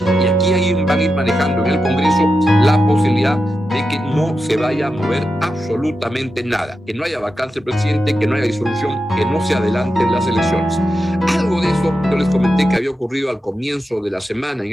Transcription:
<<
  \new Staff \with { instrumentName = "Harp" } { \time 6/8 \key gis \dorian \tempo 4. = 48 << { <b' cis'' fis''>4 cis''8 eis''8 fis''16 gis''16 ais''8 | gis''4. fis''4 dis''8 | f''2. | fis''4 gis''8 cis'''4 ais''8 |
gis''4 b'8 d''8 e''8 gis''8 | } \\ { <fis' ais'>4. <b' cis''>4. | <b' dis''>4. <b' dis''>4. | <b' d''>2. | <bis' dis''>4. <gis'' ais''>4. |
<d'' e''>4. <a' b'>4. | } >> }
  \new Staff \with { instrumentName = "Harp" } { \time 6/8 \key gis \dorian <fis, ais cis'>8 ais8 b8 ais8 fis8 dis'8 | gis,8 ais8 b8 ais8 dis8 fis'8 | <g, a b f'>2. | gis,8 ais8 <bis eis'>8 fis,8 gis8 <ais e'>8 |
e,8 fis8 <cis' e'>8 d,8 fis8 <b e'>8 | }
>>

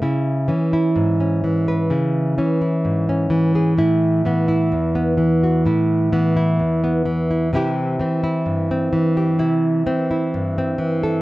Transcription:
\new Staff \with { instrumentName = "Nylon-string guitar" } { \time 4/4 \key cis \phrygian \tempo 4 = 64 << { e'8 cis'16 e'8 cis'8 b'16 e'8 cis'16 e'8 cis'8 gis'16 | e'8 b16 e'8 b8 fis'16 e'8 b16 e'8 b8 e'16 | <e c' e' g'>8 c'16 e'8 c'8 g'16 e'8 c'16 e'8 c'8 a'16 | } \\ { cis8 e8 gis,8 e8 cis8 e8 gis,8 e8 | a,8 e8 e,8 e8 a,8 e8 e,8 e8 | c8 e8 g,8 e8 c8 e8 g,8 e8 | } >> }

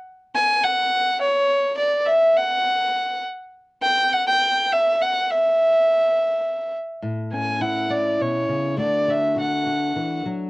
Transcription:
<<
  \new Staff \with { instrumentName = "Fiddle" } { \time 3/4 \key a \major \tempo 4 = 103 r8 gis''8 fis''4 cis''4 | d''8 e''8 fis''4. r8 | r8 g''8 fis''16 g''8. e''8 fis''8 | e''2~ e''8 r8 |
r8 gis''8 fis''8 d''8 cis''4 | d''8 e''8 fis''4. r8 | }
  \new Staff \with { instrumentName = "Steel-string acoustic guitar" } { \time 3/4 \key a \major << { r2. | r2. | r2. | r2. |
r8 cis'8 e'8 cis'4. | <a d' fis'>8 fis'8 fis'8 fis'4. | } \\ { r2. | r2. | r2. | r2. |
a,2 b,8 cis8 | d2 e8 fis8 | } >> }
>>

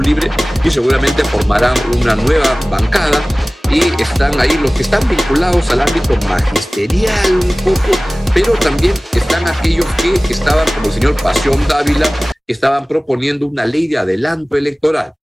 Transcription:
<<
  \new Staff \with { instrumentName = "Wobble bass" } { \clef bass \time 4/4 \key ees \minor \tempo 4 = 175 f,,4 f,,4 r8 bes,,4. | ees,,1 | f,,4 f,,4 r8 ges,,8 ees,4 | ees,,1 |
f,,4 f,,4 f,,4 r4 | ees,,1 | f,,4 f,,4 r8 ges,,8 ees,4 | ees,,1 |
f,,4 f,,4 r8 bes,,4. | }
  \new DrumStaff \with { instrumentName = "Drums" } \drummode { \time 4/4 <hh bd cymr>8 <hh cymr ss>8 <hh cymr sn>16 sn16 <hh bd cymr>16 <bd sn>16 <hh cymr>16 sn16 <hh bd cymr>16 <ss sn>16 <hh cymr sn>16 <cymr sn>16 <hho cymr sn>16 <cymr sn>16 | <hh bd cymr>8 <hh cymr ss>16 bd16 <hh cymr sn>8 <hh hho bd>16 sn16 <hh cymr ss>16 <ss sn>16 <hh bd cymr>16 ss16 <hh cymr sn>8 <hho cymr>8 | <hh bd cymr>8 <hh cymr ss>8 <hh cymr sn>16 sn16 <hh bd cymr>16 <bd sn>16 <hh cymr>8 <hh bd cymr>16 <ss sn>16 <hh cymr sn>16 cymr16 <hho cymr>16 sn16 | <hh bd cymr>8 <hh cymr ss>16 bd16 <hh cymr sn>8 <hh hho bd>16 sn16 <hh cymr ss>16 <ss sn>16 <hh bd cymr>16 ss16 <hh cymr sn>8 <hho cymr>8 |
<hh bd cymr>8 <hh cymr ss sn>8 <hh sn>16 <cymr sn>16 <hh bd>16 <bd cymr>16 <hh cymr sn>8 <hh bd cymr>16 ss16 <hh cymr sn>8 <hho cymr sn>8 | <hh bd cymr>8 <hh cymr ss>16 bd16 <hh cymr sn>8 <hh hho bd cymr>16 sn16 <hh cymr ss>16 <ss sn>16 <hh bd cymr>16 ss16 <hh cymr sn>8 <hho cymr>8 | <hh bd cymr>8 <hh cymr ss>8 <hh cymr sn>16 sn16 <hh bd cymr>16 <bd sn>16 <hh cymr>16 sn16 <hh bd cymr>16 <ss sn>16 <hh cymr sn>16 cymr16 <hho cymr>8 | <hh bd cymr>8 <hh cymr ss>16 bd16 <hh cymr sn>8 <hh hho bd cymr>16 sn16 <hh cymr ss>16 <ss sn>16 <hh bd cymr>16 ss16 <hh cymr sn>8 <hho cymr>8 |
<hh bd cymr>8 <hh cymr ss>8 <hh cymr sn>16 sn16 <hh bd cymr>16 <bd sn>16 <hh cymr>16 sn16 <hh bd cymr>16 <ss sn>16 <hh cymr sn>16 <cymr sn>16 <hho cymr sn>8 | }
>>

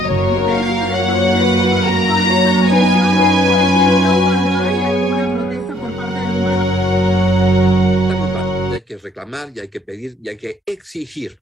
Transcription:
<<
  \new Staff \with { instrumentName = "Violin section" } { \time 3/4 \key fis \major \tempo 4 = 60 cis''8 eis''8 fis''4 ais''4 | gis''2~ gis''8 r8 | fis''2. | }
  \new Staff \with { instrumentName = "Violin section" } { \time 3/4 \key fis \major ais'4 cis''8 b'8 ais'8 cis''8 | b'2 cis''8 r8 | <ais' cis''>2. | }
  \new Staff \with { instrumentName = "Viola section" } { \time 3/4 \key fis \major << { fis'4 fis'8 fis'4. | dis'4 eis'8 fis'8 gis'8. r16 | fis'2. | } \\ { ais2. | b8 cis'8 cis'4 b8. r16 | fis2. | } >> }
  \new Staff \with { instrumentName = "Cello section" } { \clef bass \time 3/4 \key fis \major fis,2.~ | fis,2~ fis,8. r16 | fis,2. | }
  \new Staff \with { instrumentName = "Double bass section" } { \clef bass \time 3/4 \key fis \major fis,,4 r2 | r2. | fis,,2. | }
>>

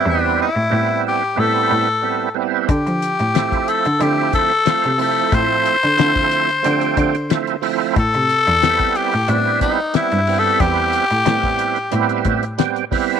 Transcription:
<<
  \new Staff \with { instrumentName = "Tenor saxophone" } { \time 4/4 \key a \minor \tempo 4 = 91 d'8 e'4 g'8 a'4. r8 | g'4. a'8 g'8 a'4 a'8 | c''2.~ c''8 r8 | a'4. g'8 d'8 dis'8 \tuplet 3/2 { e'4 a'8 } |
g'2. r4 | }
  \new Staff \with { instrumentName = "Tonewheel organ" } { \time 4/4 \key a \minor <g b c' e'>8 r8 <g b c' e'>4 <g b c' e'>4 <g b c' e'>8 <g b c' e'>8 | r4 <f a c' e'>4 <f a c' e'>4 <f a c' f'>8 <f a c' e'>8~ | <f a c' e'>8 r8 <f a c' e'>4 <f a c' g'>4 <f a c' e'>8 <f a c' e'>8 | r4 <g b c' e'>4 <g b c' e'>4 <g b c' e'>8 <g b c' e'>8~ |
<g b c' e'>8 r8 <g b c' e'>4 <g b c' e'>4 <g b c' g'>8 <g b c' e'>8 | }
  \new Staff \with { instrumentName = "Cello" } { \clef bass \time 4/4 \key a \minor e,8 r16 a,16 a,4 a,8 a,4. | d16 f8 a,8 r8 d16 d8 r8. c8 r16 | a,8 r16 d16 d4 d8 d4. | a,16 c8 e,8 r8 a,16 a,8 r8. g,8 r16 |
e,8 r16 a,16 a,4 a,8 a,4. | }
  \new DrumStaff \with { instrumentName = "Drums" } \drummode { \time 4/4 r4 r4 r4 r4 | <hh bd>16 hh16 hh16 hh16 <hh sn>16 <hh bd>16 hh16 hh16 hh8 <hh bd>8 <hh sn>16 hh16 hho8 | <hh bd>8 hh16 hh16 <hh sn>16 <hh bd>16 hh16 hh16 hh16 hh16 <hh bd>16 hh16 <hh sn>16 hh16 hho8 | <hh bd>16 hh16 hh16 hh16 <hh sn>16 <hh bd>16 hh16 hh16 hh8 <hh bd>8 <hh sn>16 hh16 hho8 |
<hh bd>8 hh16 hh16 <hh sn>16 <hh bd>16 hh16 hh16 hh16 hh16 <hh bd>16 hh16 <hh sn>16 hh16 <hho bd sn>8 | }
>>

